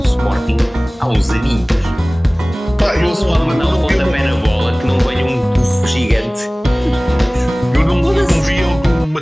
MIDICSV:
0, 0, Header, 1, 6, 480
1, 0, Start_track
1, 0, Key_signature, 5, "major"
1, 0, Tempo, 549451
1, 45, Time_signature, 4, 2, 24, 8
1, 7908, End_track
2, 0, Start_track
2, 0, Title_t, "Clean electric guitar"
2, 0, Program_c, 0, 27
2, 166, Note_on_c, 0, 70, 91
2, 172, Note_on_c, 0, 63, 72
2, 172, Note_on_c, 0, 66, 76
2, 174, Note_on_c, 0, 58, 72
2, 270, Note_off_c, 0, 58, 0
2, 272, Note_off_c, 0, 63, 0
2, 276, Note_off_c, 0, 66, 0
2, 279, Note_off_c, 0, 70, 0
2, 281, Note_on_c, 0, 58, 70
2, 283, Note_on_c, 0, 63, 74
2, 287, Note_on_c, 0, 66, 75
2, 289, Note_on_c, 0, 70, 75
2, 398, Note_off_c, 0, 70, 0
2, 401, Note_off_c, 0, 66, 0
2, 404, Note_off_c, 0, 63, 0
2, 422, Note_off_c, 0, 58, 0
2, 649, Note_on_c, 0, 70, 78
2, 652, Note_on_c, 0, 66, 78
2, 656, Note_on_c, 0, 63, 78
2, 659, Note_on_c, 0, 58, 71
2, 748, Note_off_c, 0, 58, 0
2, 754, Note_off_c, 0, 63, 0
2, 755, Note_off_c, 0, 66, 0
2, 758, Note_off_c, 0, 70, 0
2, 1130, Note_on_c, 0, 70, 94
2, 1135, Note_on_c, 0, 66, 83
2, 1136, Note_on_c, 0, 63, 82
2, 1139, Note_on_c, 0, 58, 69
2, 1227, Note_off_c, 0, 58, 0
2, 1230, Note_off_c, 0, 63, 0
2, 1232, Note_off_c, 0, 66, 0
2, 1237, Note_off_c, 0, 70, 0
2, 1237, Note_on_c, 0, 58, 63
2, 1241, Note_on_c, 0, 63, 58
2, 1243, Note_on_c, 0, 66, 65
2, 1247, Note_on_c, 0, 70, 63
2, 1357, Note_off_c, 0, 70, 0
2, 1362, Note_off_c, 0, 66, 0
2, 1365, Note_off_c, 0, 63, 0
2, 1381, Note_off_c, 0, 58, 0
2, 1611, Note_on_c, 0, 70, 80
2, 1613, Note_on_c, 0, 66, 80
2, 1618, Note_on_c, 0, 63, 78
2, 1621, Note_on_c, 0, 58, 68
2, 1725, Note_off_c, 0, 58, 0
2, 1726, Note_off_c, 0, 66, 0
2, 1728, Note_on_c, 0, 56, 61
2, 1730, Note_off_c, 0, 63, 0
2, 1734, Note_on_c, 0, 61, 75
2, 1735, Note_off_c, 0, 70, 0
2, 1736, Note_on_c, 0, 66, 68
2, 1739, Note_on_c, 0, 71, 75
2, 1849, Note_off_c, 0, 71, 0
2, 1852, Note_off_c, 0, 61, 0
2, 1854, Note_off_c, 0, 66, 0
2, 1867, Note_off_c, 0, 56, 0
2, 2090, Note_on_c, 0, 71, 74
2, 2095, Note_on_c, 0, 66, 75
2, 2097, Note_on_c, 0, 61, 70
2, 2103, Note_on_c, 0, 56, 71
2, 2205, Note_off_c, 0, 56, 0
2, 2207, Note_off_c, 0, 61, 0
2, 2210, Note_off_c, 0, 66, 0
2, 2215, Note_off_c, 0, 71, 0
2, 2216, Note_on_c, 0, 56, 67
2, 2218, Note_on_c, 0, 61, 68
2, 2221, Note_on_c, 0, 66, 64
2, 2226, Note_on_c, 0, 71, 74
2, 2335, Note_off_c, 0, 71, 0
2, 2340, Note_off_c, 0, 66, 0
2, 2343, Note_off_c, 0, 61, 0
2, 2351, Note_off_c, 0, 56, 0
2, 2582, Note_on_c, 0, 71, 82
2, 2588, Note_on_c, 0, 66, 92
2, 2592, Note_on_c, 0, 56, 68
2, 2592, Note_on_c, 0, 61, 70
2, 2687, Note_off_c, 0, 56, 0
2, 2687, Note_off_c, 0, 61, 0
2, 2690, Note_off_c, 0, 71, 0
2, 2691, Note_off_c, 0, 66, 0
2, 3057, Note_on_c, 0, 66, 89
2, 3057, Note_on_c, 0, 71, 91
2, 3062, Note_on_c, 0, 61, 78
2, 3064, Note_on_c, 0, 56, 76
2, 3152, Note_off_c, 0, 56, 0
2, 3157, Note_off_c, 0, 61, 0
2, 3158, Note_off_c, 0, 66, 0
2, 3163, Note_off_c, 0, 71, 0
2, 3163, Note_on_c, 0, 56, 57
2, 3167, Note_on_c, 0, 61, 57
2, 3168, Note_on_c, 0, 66, 59
2, 3174, Note_on_c, 0, 71, 59
2, 3287, Note_off_c, 0, 71, 0
2, 3291, Note_off_c, 0, 66, 0
2, 3292, Note_off_c, 0, 61, 0
2, 3305, Note_off_c, 0, 56, 0
2, 3531, Note_on_c, 0, 71, 86
2, 3536, Note_on_c, 0, 66, 86
2, 3538, Note_on_c, 0, 61, 83
2, 3545, Note_on_c, 0, 56, 72
2, 3633, Note_off_c, 0, 56, 0
2, 3637, Note_off_c, 0, 61, 0
2, 3640, Note_off_c, 0, 66, 0
2, 3643, Note_on_c, 0, 56, 67
2, 3644, Note_off_c, 0, 71, 0
2, 3647, Note_on_c, 0, 61, 70
2, 3651, Note_on_c, 0, 66, 72
2, 3654, Note_on_c, 0, 71, 79
2, 3763, Note_off_c, 0, 71, 0
2, 3766, Note_off_c, 0, 66, 0
2, 3772, Note_off_c, 0, 61, 0
2, 3786, Note_off_c, 0, 56, 0
2, 4015, Note_on_c, 0, 71, 92
2, 4021, Note_on_c, 0, 66, 77
2, 4022, Note_on_c, 0, 61, 76
2, 4027, Note_on_c, 0, 56, 70
2, 4111, Note_off_c, 0, 56, 0
2, 4116, Note_off_c, 0, 61, 0
2, 4119, Note_off_c, 0, 66, 0
2, 4121, Note_on_c, 0, 56, 55
2, 4122, Note_off_c, 0, 71, 0
2, 4126, Note_on_c, 0, 61, 60
2, 4130, Note_on_c, 0, 66, 56
2, 4132, Note_on_c, 0, 71, 69
2, 4252, Note_off_c, 0, 66, 0
2, 4254, Note_off_c, 0, 71, 0
2, 4257, Note_off_c, 0, 61, 0
2, 4265, Note_off_c, 0, 56, 0
2, 4504, Note_on_c, 0, 71, 90
2, 4508, Note_on_c, 0, 66, 87
2, 4509, Note_on_c, 0, 61, 74
2, 4516, Note_on_c, 0, 56, 73
2, 4613, Note_off_c, 0, 56, 0
2, 4613, Note_off_c, 0, 66, 0
2, 4614, Note_off_c, 0, 61, 0
2, 4616, Note_off_c, 0, 71, 0
2, 5095, Note_on_c, 0, 56, 72
2, 5098, Note_on_c, 0, 61, 77
2, 5099, Note_on_c, 0, 66, 90
2, 5103, Note_on_c, 0, 71, 86
2, 5213, Note_off_c, 0, 66, 0
2, 5213, Note_off_c, 0, 71, 0
2, 5220, Note_off_c, 0, 61, 0
2, 5266, Note_off_c, 0, 56, 0
2, 5808, Note_on_c, 0, 54, 96
2, 5814, Note_on_c, 0, 59, 112
2, 5816, Note_on_c, 0, 63, 104
2, 5819, Note_on_c, 0, 70, 127
2, 5925, Note_off_c, 0, 70, 0
2, 5930, Note_off_c, 0, 59, 0
2, 5930, Note_off_c, 0, 63, 0
2, 5982, Note_off_c, 0, 54, 0
2, 6048, Note_on_c, 0, 54, 61
2, 6049, Note_on_c, 0, 59, 70
2, 6053, Note_on_c, 0, 63, 73
2, 6056, Note_on_c, 0, 70, 74
2, 6165, Note_off_c, 0, 70, 0
2, 6171, Note_off_c, 0, 59, 0
2, 6172, Note_off_c, 0, 63, 0
2, 6174, Note_off_c, 0, 54, 0
2, 6175, Note_on_c, 0, 70, 65
2, 6182, Note_on_c, 0, 59, 60
2, 6183, Note_on_c, 0, 63, 61
2, 6184, Note_on_c, 0, 54, 55
2, 6280, Note_off_c, 0, 54, 0
2, 6282, Note_off_c, 0, 59, 0
2, 6286, Note_off_c, 0, 63, 0
2, 6288, Note_off_c, 0, 70, 0
2, 6533, Note_on_c, 0, 54, 93
2, 6534, Note_on_c, 0, 59, 106
2, 6541, Note_on_c, 0, 63, 90
2, 6544, Note_on_c, 0, 70, 100
2, 6646, Note_off_c, 0, 70, 0
2, 6647, Note_off_c, 0, 63, 0
2, 6653, Note_off_c, 0, 59, 0
2, 6704, Note_off_c, 0, 54, 0
2, 7486, Note_on_c, 0, 54, 100
2, 7495, Note_on_c, 0, 59, 100
2, 7497, Note_on_c, 0, 63, 93
2, 7498, Note_on_c, 0, 70, 101
2, 7607, Note_off_c, 0, 70, 0
2, 7612, Note_off_c, 0, 63, 0
2, 7613, Note_off_c, 0, 59, 0
2, 7659, Note_off_c, 0, 54, 0
2, 7729, Note_on_c, 0, 54, 97
2, 7732, Note_on_c, 0, 63, 112
2, 7733, Note_on_c, 0, 59, 111
2, 7737, Note_on_c, 0, 70, 121
2, 7844, Note_off_c, 0, 70, 0
2, 7849, Note_off_c, 0, 63, 0
2, 7850, Note_off_c, 0, 59, 0
2, 7900, Note_off_c, 0, 54, 0
2, 7908, End_track
3, 0, Start_track
3, 0, Title_t, "French horn"
3, 0, Program_c, 1, 60
3, 48, Note_on_c, 1, 59, 90
3, 291, Note_on_c, 1, 58, 83
3, 304, Note_off_c, 1, 59, 0
3, 1250, Note_off_c, 1, 58, 0
3, 2158, Note_on_c, 1, 58, 68
3, 2228, Note_on_c, 1, 56, 93
3, 2241, Note_off_c, 1, 58, 0
3, 2952, Note_on_c, 1, 64, 100
3, 2965, Note_off_c, 1, 56, 0
3, 3189, Note_on_c, 1, 63, 101
3, 3202, Note_off_c, 1, 64, 0
3, 3430, Note_on_c, 1, 61, 106
3, 3443, Note_off_c, 1, 63, 0
3, 3896, Note_off_c, 1, 61, 0
3, 3901, Note_on_c, 1, 59, 100
3, 5302, Note_off_c, 1, 59, 0
3, 5337, Note_on_c, 1, 56, 94
3, 5819, Note_on_c, 1, 59, 104
3, 5832, Note_off_c, 1, 56, 0
3, 6778, Note_on_c, 1, 61, 103
3, 6791, Note_off_c, 1, 59, 0
3, 7742, Note_on_c, 1, 59, 113
3, 7755, Note_off_c, 1, 61, 0
3, 7908, Note_off_c, 1, 59, 0
3, 7908, End_track
4, 0, Start_track
4, 0, Title_t, "Fingered electric bass"
4, 0, Program_c, 2, 33
4, 41, Note_on_c, 2, 35, 87
4, 317, Note_off_c, 2, 35, 0
4, 417, Note_on_c, 2, 37, 84
4, 500, Note_off_c, 2, 37, 0
4, 657, Note_on_c, 2, 35, 80
4, 740, Note_off_c, 2, 35, 0
4, 895, Note_on_c, 2, 47, 77
4, 979, Note_off_c, 2, 47, 0
4, 1005, Note_on_c, 2, 35, 89
4, 1185, Note_off_c, 2, 35, 0
4, 1251, Note_on_c, 2, 34, 101
4, 1429, Note_off_c, 2, 34, 0
4, 1487, Note_on_c, 2, 30, 81
4, 1667, Note_off_c, 2, 30, 0
4, 1730, Note_on_c, 2, 40, 88
4, 2184, Note_off_c, 2, 40, 0
4, 2338, Note_on_c, 2, 35, 81
4, 2422, Note_off_c, 2, 35, 0
4, 2578, Note_on_c, 2, 37, 83
4, 2662, Note_off_c, 2, 37, 0
4, 2814, Note_on_c, 2, 35, 73
4, 2899, Note_off_c, 2, 35, 0
4, 2926, Note_on_c, 2, 47, 109
4, 3107, Note_off_c, 2, 47, 0
4, 3170, Note_on_c, 2, 37, 91
4, 3350, Note_off_c, 2, 37, 0
4, 3411, Note_on_c, 2, 35, 100
4, 3591, Note_off_c, 2, 35, 0
4, 3650, Note_on_c, 2, 39, 102
4, 3830, Note_off_c, 2, 39, 0
4, 3890, Note_on_c, 2, 40, 100
4, 4165, Note_off_c, 2, 40, 0
4, 4255, Note_on_c, 2, 42, 90
4, 4341, Note_off_c, 2, 42, 0
4, 4496, Note_on_c, 2, 40, 78
4, 4582, Note_off_c, 2, 40, 0
4, 4739, Note_on_c, 2, 44, 79
4, 4824, Note_off_c, 2, 44, 0
4, 4849, Note_on_c, 2, 42, 96
4, 5091, Note_off_c, 2, 42, 0
4, 5091, Note_on_c, 2, 40, 90
4, 5271, Note_off_c, 2, 40, 0
4, 5814, Note_on_c, 2, 35, 100
4, 6087, Note_off_c, 2, 35, 0
4, 6181, Note_on_c, 2, 37, 100
4, 6264, Note_off_c, 2, 37, 0
4, 6422, Note_on_c, 2, 35, 91
4, 6505, Note_off_c, 2, 35, 0
4, 6661, Note_on_c, 2, 47, 80
4, 6744, Note_off_c, 2, 47, 0
4, 6771, Note_on_c, 2, 35, 97
4, 7011, Note_off_c, 2, 35, 0
4, 7011, Note_on_c, 2, 34, 98
4, 7189, Note_off_c, 2, 34, 0
4, 7253, Note_on_c, 2, 32, 101
4, 7430, Note_off_c, 2, 32, 0
4, 7488, Note_on_c, 2, 34, 83
4, 7667, Note_off_c, 2, 34, 0
4, 7729, Note_on_c, 2, 35, 103
4, 7908, Note_off_c, 2, 35, 0
4, 7908, End_track
5, 0, Start_track
5, 0, Title_t, "Muted clean electric guitar strokes"
5, 39, Note_on_c, 9, 29, 36
5, 127, Note_off_c, 9, 29, 0
5, 408, Note_on_c, 9, 29, 42
5, 496, Note_off_c, 9, 29, 0
5, 523, Note_on_c, 9, 29, 39
5, 611, Note_off_c, 9, 29, 0
5, 759, Note_on_c, 9, 29, 41
5, 846, Note_off_c, 9, 29, 0
5, 889, Note_on_c, 9, 29, 42
5, 977, Note_off_c, 9, 29, 0
5, 1003, Note_on_c, 9, 29, 34
5, 1090, Note_off_c, 9, 29, 0
5, 1368, Note_on_c, 9, 29, 57
5, 1455, Note_off_c, 9, 29, 0
5, 1479, Note_on_c, 9, 29, 53
5, 1567, Note_off_c, 9, 29, 0
5, 1859, Note_on_c, 9, 29, 46
5, 1947, Note_off_c, 9, 29, 0
5, 1974, Note_on_c, 9, 29, 44
5, 2061, Note_off_c, 9, 29, 0
5, 2345, Note_on_c, 9, 29, 37
5, 2433, Note_off_c, 9, 29, 0
5, 2457, Note_on_c, 9, 29, 42
5, 2544, Note_off_c, 9, 29, 0
5, 2697, Note_on_c, 9, 29, 42
5, 2784, Note_off_c, 9, 29, 0
5, 2821, Note_on_c, 9, 29, 50
5, 2908, Note_off_c, 9, 29, 0
5, 2933, Note_on_c, 9, 29, 36
5, 3020, Note_off_c, 9, 29, 0
5, 3298, Note_on_c, 9, 29, 45
5, 3385, Note_off_c, 9, 29, 0
5, 3408, Note_on_c, 9, 29, 48
5, 3495, Note_off_c, 9, 29, 0
5, 3774, Note_on_c, 9, 29, 39
5, 3861, Note_off_c, 9, 29, 0
5, 3883, Note_on_c, 9, 29, 43
5, 3971, Note_off_c, 9, 29, 0
5, 4263, Note_on_c, 9, 29, 36
5, 4350, Note_off_c, 9, 29, 0
5, 4371, Note_on_c, 9, 29, 43
5, 4459, Note_off_c, 9, 29, 0
5, 4623, Note_on_c, 9, 29, 40
5, 4710, Note_off_c, 9, 29, 0
5, 4753, Note_on_c, 9, 29, 41
5, 4840, Note_off_c, 9, 29, 0
5, 4868, Note_on_c, 9, 29, 38
5, 4955, Note_off_c, 9, 29, 0
5, 4986, Note_on_c, 9, 29, 52
5, 5073, Note_off_c, 9, 29, 0
5, 5223, Note_on_c, 9, 29, 56
5, 5310, Note_off_c, 9, 29, 0
5, 5936, Note_on_c, 9, 29, 42
5, 6023, Note_off_c, 9, 29, 0
5, 6416, Note_on_c, 9, 29, 49
5, 6503, Note_off_c, 9, 29, 0
5, 6656, Note_on_c, 9, 29, 45
5, 6744, Note_off_c, 9, 29, 0
5, 6771, Note_on_c, 9, 29, 44
5, 6859, Note_off_c, 9, 29, 0
5, 6894, Note_on_c, 9, 29, 57
5, 6981, Note_off_c, 9, 29, 0
5, 7135, Note_on_c, 9, 29, 60
5, 7223, Note_off_c, 9, 29, 0
5, 7244, Note_on_c, 9, 29, 46
5, 7332, Note_off_c, 9, 29, 0
5, 7378, Note_on_c, 9, 29, 49
5, 7465, Note_off_c, 9, 29, 0
5, 7617, Note_on_c, 9, 29, 41
5, 7705, Note_off_c, 9, 29, 0
5, 7855, Note_on_c, 9, 29, 50
5, 7908, Note_off_c, 9, 29, 0
5, 7908, End_track
6, 0, Start_track
6, 0, Title_t, "Drums"
6, 35, Note_on_c, 9, 42, 68
6, 40, Note_on_c, 9, 36, 105
6, 122, Note_off_c, 9, 42, 0
6, 128, Note_off_c, 9, 36, 0
6, 169, Note_on_c, 9, 42, 41
6, 256, Note_off_c, 9, 42, 0
6, 273, Note_on_c, 9, 46, 64
6, 360, Note_off_c, 9, 46, 0
6, 407, Note_on_c, 9, 42, 42
6, 494, Note_off_c, 9, 42, 0
6, 521, Note_on_c, 9, 39, 89
6, 521, Note_on_c, 9, 42, 65
6, 522, Note_on_c, 9, 36, 111
6, 523, Note_on_c, 9, 38, 101
6, 608, Note_off_c, 9, 39, 0
6, 608, Note_off_c, 9, 42, 0
6, 610, Note_off_c, 9, 36, 0
6, 610, Note_off_c, 9, 38, 0
6, 655, Note_on_c, 9, 42, 44
6, 742, Note_off_c, 9, 42, 0
6, 757, Note_on_c, 9, 46, 66
6, 845, Note_off_c, 9, 46, 0
6, 891, Note_on_c, 9, 42, 34
6, 979, Note_off_c, 9, 42, 0
6, 1004, Note_on_c, 9, 36, 101
6, 1004, Note_on_c, 9, 42, 53
6, 1091, Note_off_c, 9, 36, 0
6, 1091, Note_off_c, 9, 42, 0
6, 1126, Note_on_c, 9, 42, 45
6, 1213, Note_off_c, 9, 42, 0
6, 1242, Note_on_c, 9, 46, 62
6, 1330, Note_off_c, 9, 46, 0
6, 1371, Note_on_c, 9, 42, 39
6, 1458, Note_off_c, 9, 42, 0
6, 1483, Note_on_c, 9, 39, 96
6, 1483, Note_on_c, 9, 42, 69
6, 1485, Note_on_c, 9, 38, 110
6, 1486, Note_on_c, 9, 36, 113
6, 1570, Note_off_c, 9, 39, 0
6, 1570, Note_off_c, 9, 42, 0
6, 1572, Note_off_c, 9, 38, 0
6, 1574, Note_off_c, 9, 36, 0
6, 1611, Note_on_c, 9, 42, 51
6, 1699, Note_off_c, 9, 42, 0
6, 1730, Note_on_c, 9, 46, 62
6, 1817, Note_off_c, 9, 46, 0
6, 1854, Note_on_c, 9, 42, 50
6, 1941, Note_off_c, 9, 42, 0
6, 1960, Note_on_c, 9, 42, 68
6, 1964, Note_on_c, 9, 36, 111
6, 2047, Note_off_c, 9, 42, 0
6, 2051, Note_off_c, 9, 36, 0
6, 2093, Note_on_c, 9, 42, 42
6, 2181, Note_off_c, 9, 42, 0
6, 2200, Note_on_c, 9, 46, 65
6, 2288, Note_off_c, 9, 46, 0
6, 2329, Note_on_c, 9, 42, 44
6, 2416, Note_off_c, 9, 42, 0
6, 2442, Note_on_c, 9, 39, 80
6, 2442, Note_on_c, 9, 42, 68
6, 2445, Note_on_c, 9, 36, 98
6, 2445, Note_on_c, 9, 38, 101
6, 2530, Note_off_c, 9, 39, 0
6, 2530, Note_off_c, 9, 42, 0
6, 2532, Note_off_c, 9, 36, 0
6, 2532, Note_off_c, 9, 38, 0
6, 2574, Note_on_c, 9, 42, 49
6, 2661, Note_off_c, 9, 42, 0
6, 2679, Note_on_c, 9, 46, 64
6, 2767, Note_off_c, 9, 46, 0
6, 2813, Note_on_c, 9, 42, 37
6, 2900, Note_off_c, 9, 42, 0
6, 2924, Note_on_c, 9, 42, 53
6, 2926, Note_on_c, 9, 36, 118
6, 3011, Note_off_c, 9, 42, 0
6, 3014, Note_off_c, 9, 36, 0
6, 3050, Note_on_c, 9, 42, 48
6, 3138, Note_off_c, 9, 42, 0
6, 3171, Note_on_c, 9, 46, 69
6, 3259, Note_off_c, 9, 46, 0
6, 3298, Note_on_c, 9, 42, 50
6, 3386, Note_off_c, 9, 42, 0
6, 3406, Note_on_c, 9, 42, 70
6, 3407, Note_on_c, 9, 39, 92
6, 3409, Note_on_c, 9, 38, 112
6, 3410, Note_on_c, 9, 36, 111
6, 3494, Note_off_c, 9, 39, 0
6, 3494, Note_off_c, 9, 42, 0
6, 3496, Note_off_c, 9, 38, 0
6, 3497, Note_off_c, 9, 36, 0
6, 3534, Note_on_c, 9, 42, 55
6, 3622, Note_off_c, 9, 42, 0
6, 3655, Note_on_c, 9, 46, 64
6, 3742, Note_off_c, 9, 46, 0
6, 3778, Note_on_c, 9, 42, 52
6, 3865, Note_off_c, 9, 42, 0
6, 3890, Note_on_c, 9, 36, 111
6, 3890, Note_on_c, 9, 42, 65
6, 3977, Note_off_c, 9, 36, 0
6, 3977, Note_off_c, 9, 42, 0
6, 4025, Note_on_c, 9, 42, 46
6, 4113, Note_off_c, 9, 42, 0
6, 4133, Note_on_c, 9, 46, 55
6, 4221, Note_off_c, 9, 46, 0
6, 4262, Note_on_c, 9, 42, 47
6, 4266, Note_on_c, 9, 38, 33
6, 4349, Note_off_c, 9, 42, 0
6, 4353, Note_off_c, 9, 38, 0
6, 4371, Note_on_c, 9, 36, 113
6, 4373, Note_on_c, 9, 39, 89
6, 4373, Note_on_c, 9, 42, 70
6, 4375, Note_on_c, 9, 38, 104
6, 4458, Note_off_c, 9, 36, 0
6, 4460, Note_off_c, 9, 39, 0
6, 4460, Note_off_c, 9, 42, 0
6, 4463, Note_off_c, 9, 38, 0
6, 4508, Note_on_c, 9, 42, 44
6, 4595, Note_off_c, 9, 42, 0
6, 4611, Note_on_c, 9, 46, 64
6, 4698, Note_off_c, 9, 46, 0
6, 4738, Note_on_c, 9, 42, 37
6, 4826, Note_off_c, 9, 42, 0
6, 4848, Note_on_c, 9, 42, 51
6, 4850, Note_on_c, 9, 36, 95
6, 4935, Note_off_c, 9, 42, 0
6, 4938, Note_off_c, 9, 36, 0
6, 4975, Note_on_c, 9, 42, 48
6, 5062, Note_off_c, 9, 42, 0
6, 5097, Note_on_c, 9, 46, 58
6, 5185, Note_off_c, 9, 46, 0
6, 5220, Note_on_c, 9, 42, 46
6, 5307, Note_off_c, 9, 42, 0
6, 5334, Note_on_c, 9, 36, 112
6, 5336, Note_on_c, 9, 49, 94
6, 5421, Note_off_c, 9, 36, 0
6, 5423, Note_off_c, 9, 49, 0
6, 5812, Note_on_c, 9, 36, 126
6, 5812, Note_on_c, 9, 49, 100
6, 5900, Note_off_c, 9, 36, 0
6, 5900, Note_off_c, 9, 49, 0
6, 5949, Note_on_c, 9, 42, 46
6, 6037, Note_off_c, 9, 42, 0
6, 6055, Note_on_c, 9, 46, 66
6, 6143, Note_off_c, 9, 46, 0
6, 6184, Note_on_c, 9, 42, 50
6, 6188, Note_on_c, 9, 38, 38
6, 6271, Note_off_c, 9, 42, 0
6, 6276, Note_off_c, 9, 38, 0
6, 6292, Note_on_c, 9, 36, 109
6, 6292, Note_on_c, 9, 39, 82
6, 6292, Note_on_c, 9, 42, 63
6, 6294, Note_on_c, 9, 38, 114
6, 6379, Note_off_c, 9, 36, 0
6, 6379, Note_off_c, 9, 39, 0
6, 6379, Note_off_c, 9, 42, 0
6, 6382, Note_off_c, 9, 38, 0
6, 6426, Note_on_c, 9, 42, 48
6, 6514, Note_off_c, 9, 42, 0
6, 6529, Note_on_c, 9, 46, 69
6, 6616, Note_off_c, 9, 46, 0
6, 6656, Note_on_c, 9, 42, 40
6, 6744, Note_off_c, 9, 42, 0
6, 6770, Note_on_c, 9, 36, 100
6, 6772, Note_on_c, 9, 42, 64
6, 6857, Note_off_c, 9, 36, 0
6, 6859, Note_off_c, 9, 42, 0
6, 6895, Note_on_c, 9, 42, 48
6, 6983, Note_off_c, 9, 42, 0
6, 7013, Note_on_c, 9, 46, 66
6, 7100, Note_off_c, 9, 46, 0
6, 7144, Note_on_c, 9, 42, 49
6, 7231, Note_off_c, 9, 42, 0
6, 7250, Note_on_c, 9, 39, 99
6, 7250, Note_on_c, 9, 42, 75
6, 7252, Note_on_c, 9, 36, 126
6, 7252, Note_on_c, 9, 38, 107
6, 7337, Note_off_c, 9, 42, 0
6, 7338, Note_off_c, 9, 39, 0
6, 7339, Note_off_c, 9, 36, 0
6, 7340, Note_off_c, 9, 38, 0
6, 7379, Note_on_c, 9, 42, 54
6, 7466, Note_off_c, 9, 42, 0
6, 7495, Note_on_c, 9, 46, 70
6, 7583, Note_off_c, 9, 46, 0
6, 7616, Note_on_c, 9, 42, 50
6, 7703, Note_off_c, 9, 42, 0
6, 7727, Note_on_c, 9, 36, 115
6, 7728, Note_on_c, 9, 42, 71
6, 7814, Note_off_c, 9, 36, 0
6, 7816, Note_off_c, 9, 42, 0
6, 7861, Note_on_c, 9, 42, 45
6, 7908, Note_off_c, 9, 42, 0
6, 7908, End_track
0, 0, End_of_file